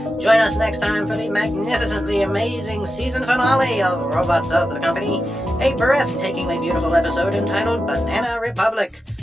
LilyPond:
<<
  \new Staff \with { instrumentName = "Felt piano" } { \time 3/4 \key a \lydian \tempo 4 = 110 << { r8. gis''8 r4. r16 | <b'' dis''' gis'''>2. | b''8 r2 r8 | r2. |
b''8 r2 r8 | } \\ { dis''16 b'16 dis8 dis''16 b'16 dis16 gis''16 dis''16 b'16 dis16 gis''16 | dis''16 b'16 dis16 gis''16 dis''16 b'16 dis16 gis''16 dis''16 b'16 dis16 gis''16 | r16 b'16 cis''16 b''16 cis''16 b'16 cis''16 b''16 cis''16 b'16 cis''16 b''16 | cis''16 b'16 cis''16 b''16 cis''16 b'16 cis''16 b''16 cis''16 b'16 cis''16 b''16 |
r16 b'16 e''16 b''16 e''16 b'16 e''16 b''16 e''16 b'16 e''16 b''16 | } >> }
  \new Staff \with { instrumentName = "Felt piano" } { \time 3/4 \key a \lydian gis,16 b8 b8 b16 dis'16 b8 b16 dis'16 b16 | gis,16 dis8 b8 b16 dis'16 b8 b16 dis'16 b16 | \tuplet 3/2 { <a,, a,>8 b8 cis'8 b8 e8 b8 e8 cis'8 b8 } | \tuplet 3/2 { <a,, a,>8 e8 fis8 b8 e8 b8 e8 cis'8 b8 } |
\tuplet 3/2 { <gis,, gis,>8 b8 cis'8 b8 gis8 b8 gis4 b8 } | }
>>